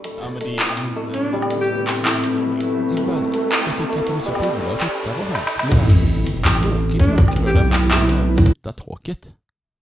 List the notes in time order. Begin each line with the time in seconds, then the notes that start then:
Already playing: A3 C4 E4 B4 E5, riser
0.04 A3, closed hi-hat
0.23 A3
0.41 A3, closed hi-hat
0.59 E4, clap
0.69 low woodblock
0.77 closed hi-hat
0.96 A3
1.14 D4, closed hi-hat
1.33 G3
1.42 low woodblock
1.51 closed hi-hat
1.61 G4
1.87 clap, closed hi-hat, low woodblock
2.05 A3 E4, clap, low woodblock
2.16 E4
2.24 closed hi-hat
2.43 A3
2.61 closed hi-hat
2.97 A3, closed hi-hat
3.16 A3
3.34 A3, closed hi-hat
3.52 E4, clap
3.62 low woodblock
3.70 closed hi-hat
3.89 A3
4.07 closed hi-hat
4.26 G3
4.35 low woodblock
4.43 closed hi-hat
4.80 clap, closed hi-hat, low woodblock
4.98 A3, swell
5.35 A3, snare
5.47 snare
5.59 snare
5.71 A1 A3 C4 E4 B4, kick, crash, sub drop
5.90 closed hi-hat
6.27 closed hi-hat
6.45 A1, clap
6.55 low woodblock
6.63 closed hi-hat
7.00 A1 D4, kick, closed hi-hat
7.18 kick
7.28 low woodblock
7.36 closed hi-hat
7.47 G4
7.54 B1
7.73 clap, closed hi-hat, low woodblock
7.90 E4, clap, low woodblock
8.01 E4
8.09 closed hi-hat
8.38 kick
8.46 kick, closed hi-hat